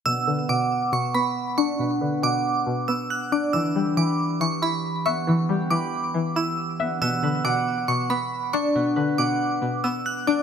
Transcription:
X:1
M:4/4
L:1/8
Q:1/4=138
K:Bm
V:1 name="Synth bell"
e'2 d'2 c' b2 c' | z2 d'3 e' f' d' | e'2 d'2 c' b2 c' | z2 d'3 e'3 |
e'2 d'2 c' b2 c' | z2 d'3 e' f' d' |]
V:2 name="Harp"
B, B f4- f D | B, B f4- f D | E, G b4- b B, | E, G b4- b B, |
B, B f4- f D | B, B f4- f D |]
V:3 name="Synth pluck" clef=bass
B,, D, B,,2 B,, B,2 D | B,, D, B,,2 B,, B,2 D | E, G, E,2 E, E2 e | E, G, E,2 E, E2 e |
B,, D, B,,2 B,, B,2 D | B,, D, B,,2 B,, B,2 D |]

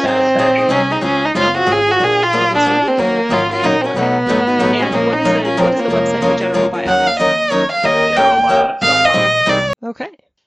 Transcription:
X:1
M:3/4
L:1/16
Q:"Swing" 1/4=185
K:Bbm
V:1 name="Violin"
C8 D2 E2 | D2 E2 F2 G2 A2 G2 | A2 F4 =D4 C2 | B,4 F2 F2 E3/2 C/2 D2 |
=B,8- B,2 D2 | B,2 E4 D2 C2 B,2- | B,8- B,2 z2 | [K:Abdor] g2 f2 e4 d2 f2 |
e4 =g4 z4 | f2 e6 =d2 _d2 |]
V:2 name="Steel-string acoustic guitar"
[E,G,CEA]2 z2 [E,G,CEA]2 [CEA]2 [E,G,CEA]2 [CEA]2 | [D,A,CFA]2 z2 [D,A,CFA]2 [CFA]2 [D,A,CFA]2 [CFA]2 | [=D,F,B,=DA]2 z2 [D,F,B,DA]2 [B,DA]2 [D,F,B,DA]2 [B,DA]2 | [E,B,DGB]2 z2 [E,B,DGB]2 [DGB]2 [E,B,DGB]2 [DGB]2 |
[=B,,^F,=A,^D^F]2 z2 [B,,F,A,DF]2 [A,DF]2 [B,,F,A,DF]2 [A,DF]2 | [F,A,DFB]2 z2 [F,A,DFB]2 [DFB]2 [F,A,DFB]2 [DFB]2 | [F,A,DFB]2 z2 [F,A,DFB]2 [DFB]2 [F,A,DFB]2 [DFB]2 | [K:Abdor] [E,G,DEB]2 z2 [E,G,DEB]2 z2 [E,G,DEB]2 z2 |
[E,B,D=GB]2 z2 [E,B,DGB]2 z2 [E,B,DGB]2 z2 | [E,=G,=CEA]2 z2 [E,G,CEA]2 z2 [E,G,CEA]2 z2 |]
V:3 name="Steel-string acoustic guitar"
z12 | z12 | z12 | [E,G,DEB]2 z2 [E,G,DEB]2 z2 [E,G,DEB]2 z2 |
[=B,,^F,=A,^D^F=B]2 z2 [B,,F,A,DFB]2 z2 [B,,F,A,DFB]2 z2 | [F,A,DFB]2 z2 [F,A,DFB]2 z2 [F,A,DFB]2 z2 | [F,A,DFB]2 z2 [F,A,DFB]2 z2 [F,A,DFB]2 z2 | [K:Abdor] [E,G,DEB]2 z2 [E,G,DEB]2 z2 [E,G,DEB]2 z2 |
[E,B,D=GB]2 z2 [E,B,DGB]2 z2 [E,B,DGB]2 z2 | [E,=G,=CEA]2 z2 [E,G,CEA]2 z2 [E,G,CEA]2 z2 |]
V:4 name="Upright bass" clef=bass
A,,,4 B,,,4 C,,4 | D,,4 G,,,4 A,,,4 | B,,,12 | E,,4 A,,,4 B,,,4 |
=B,,,4 A,,,4 =A,,,4 | B,,,12 | F,,,12 | [K:Abdor] E,,12 |
E,,12 | A,,,4 B,,,4 =C,,4 |]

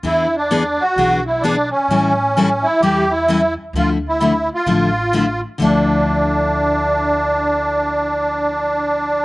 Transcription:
X:1
M:4/4
L:1/8
Q:"Swing" 1/4=130
K:Dm
V:1 name="Accordion"
E D2 ^F2 E D ^C- | ^C3 E G E2 z | F E2 F4 z | D8- |
D8 |]
V:2 name="Steel-string acoustic guitar"
[E,=B,D^G] z [E,B,DG] z [E,B,DG] z [E,B,DG] z | [E,G,^CEA] z [E,G,CEA] z [E,G,CEA] z [E,G,CEA] z | [D,F,A,E] z [D,F,A,E] z [D,F,A,E] z [D,F,A,E] z | [D,F,A,E]8- |
[D,F,A,E]8 |]
V:3 name="Upright bass" clef=bass
E,,4 =B,,,4 | A,,,4 E,,4 | D,,4 A,,,4 | D,,8- |
D,,8 |]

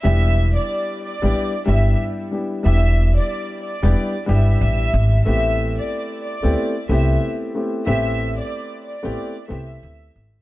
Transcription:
X:1
M:4/4
L:1/16
Q:"Swing 16ths" 1/4=92
K:Ephr
V:1 name="Violin section"
e3 d3 d4 e2 z4 | e3 d3 d4 e6 | e3 d3 d4 e2 z4 | e3 d3 d4 e6 |]
V:2 name="Grand piano"
[G,B,DEG]6 z [G,B,DEG]2 z [G,B,DEG]4 [G,B,DEG]2 | [G,B,DEG]6 z [G,B,DEG]2 z [G,B,DEG]6 | [A,B,CEG]6 z [A,B,CEG]2 z [A,B,CEG]4 [A,B,CEG]2 | [A,B,CEG]6 z [A,B,CEG]2 z [A,B,CEG]6 |]
V:3 name="Upright bass" clef=bass
E,,,4 z3 A,,, z2 G,,,2 z4 | E,,,4 z3 E,,, z2 G,,,2 A,,,2 ^G,,,2 | A,,,4 z3 D,, z2 C,,2 z4 | A,,,4 z3 A,,, z2 C,,2 D,,2 ^G,,,2 |]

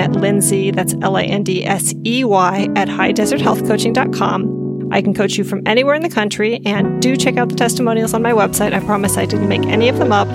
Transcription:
X:1
M:4/4
L:1/16
Q:"Swing 16ths" 1/4=71
K:Edor
V:1 name="Reed electric piano"
z12 [^G,D]2 [B,E] [D^G]- | [D^G] z12 z3 | z12 [A,^D] [CF] [DA] [FB] |]
V:2 name="Reed electric piano"
[D,E,^G,B,DE]16 | [C,G,A,B,F]16 | [^D,F,A,B,F]16 |]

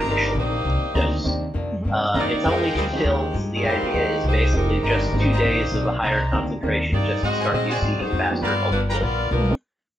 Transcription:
X:1
M:4/4
L:1/8
Q:"Swing" 1/4=201
K:Cm
V:1 name="Trumpet section"
[cdeb]2 z4 [cdeb] z | z6 [cdeb] z | [Aefg]4- [Aefg] z3 | [Gefg]4- [Gefg] z3 |
[cdeb]3 [cdeb] z4 | [cdeb]3 z4 z | z [ce_ga] z [cega] z4 | [=Bfg^a] z2 [Bfga] z4 |]
V:2 name="Saxophone section"
[G,DEB]2 [B,EGc]6 | z6 [B,EGd]2 | [A,EGB]2 [G,CEB] [E,G,CA] [E,A,CG]2 z [E,G,CA] | [G,CEB] [E,A,CG]3 [A,EGc]2 [A,EGB]2 |
[G,DEB]2 [B,EGc]6 | z6 [B,EGd]2 | [C_GAe]2 [CGAe] [CGAd]2 [A,EGc]2 z | [=B,F^Ad]2 [F,^A,D=B] [F,A,DB] [B,FAd]2 [F,B,DA]2 |]
V:3 name="Upright piano"
[E,B,CDG] z4 z [E,B,CDG]2 | [E,B,CDG] z4 z [E,B,CDG]2 | [F,A,CEG] z2 [F,A,CEG] z4 | z6 [F,A,CEG]2 |
z2 [E,B,CDG] z [E,B,CDB] z3 | z2 [E,B,CDG] z [E,B,CDB] z3 | z6 z [F,B,=B,DG] | z6 z [E,^A,CDG] |]
V:4 name="Hollow-body jazz guitar"
[C,E,B,D] z [C,E,B,D] z [C,E,B,D] z [C,E,B,D] z | [C,E,B,D] z [C,E,B,D] z [C,E,B,D] z [C,E,B,D] z | [F,A,EG] z [F,A,EG] z [F,A,EG] z [F,A,EG] z | [F,A,EG] z [F,A,EG] z [F,A,EG] z [F,A,EG] z |
[C,E,B,D] z [C,E,B,D] z [C,E,B,D] z [C,E,B,D] z | [C,E,B,D] z [C,E,B,D] z [C,E,B,D] z [C,E,B,D] z | [A,,_G,CE] z [A,,G,CE] z [A,,G,CE] z [A,,G,CE] z | [G,=B,F^A] z [G,B,FA] z [G,B,FA] z [G,B,FA] z |]
V:5 name="Upright bass" clef=bass
G,,,2 B,,,2 C,, z D,,2 | E,,2 F,,2 G,,2 ^F,, z | F,,2 D,,2 E,,2 G,,2 | F,, z E,,2 C,,2 F,,,2 |
G,,,2 A,,,2 B,,,2 =B,,,2 | C,,2 D,,2 E,,2 G,,2 | A,,2 B,,2 A,, z F,,2 | G,,2 G,,,2 ^A,,,2 =B,,,2 |]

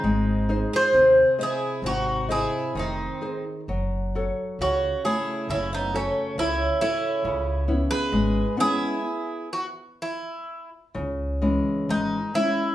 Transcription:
X:1
M:2/4
L:1/16
Q:1/4=66
K:C#m
V:1 name="Bouzouki"
D3 ^B3 G2 | F2 G2 D3 z | z4 F2 G2 | E D C2 E2 E2- |
E3 B3 G2- | G2 F2 E3 z | z4 D2 E2 |]
V:2 name="Nylon-string guitar"
G,2 [DG^B]2 ^B,,2 [GBd]2 | ^B,,2 [G^Bd]2 D,2 [DGB]2 | F,2 [FAc]2 C,2 [A,Fc]2 | C,2 [FAc]2 C,2 [FAc]2 |
C,2 [B,CE]2 G,2 [B,CE]2 | z8 | C,2 [E,G,C]2 G,2 [G,CE]2 |]
V:3 name="Twelve-string acoustic guitar"
^B,3 G3 E2 | D2 E2 ^B,3 z | z4 C2 E2 | C B, A,2 C2 C2- |
C3 G3 E2- | E2 z6 | z8 |]
V:4 name="Upright bass" clef=bass
G,,,4 D,,2 z2 | G,,,4 ^E,,,2 z2 | F,,,4 C,,2 z2 | F,,,4 C,,2 z2 |
C,,4 G,,,2 z2 | z8 | C,,4 G,,,2 z2 |]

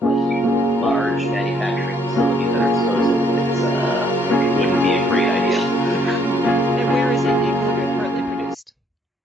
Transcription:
X:1
M:4/4
L:1/16
Q:"Swing 16ths" 1/4=112
K:F#
V:1 name="Grand piano"
[A,CEG]3 [A,CEG]3 [A,CEG] z8 z | [A,CEG]3 [A,CEG]3 [A,CEG] z8 z | [A,CEG]3 [A,CEG]3 [A,CEG] z8 z | [A,CEG]3 [A,CEG]3 [A,CEG] z8 z |]
V:2 name="String section"
[C,F,EA]16- | [C,F,EA]16- | [C,F,EA]16- | [C,F,EA]16 |]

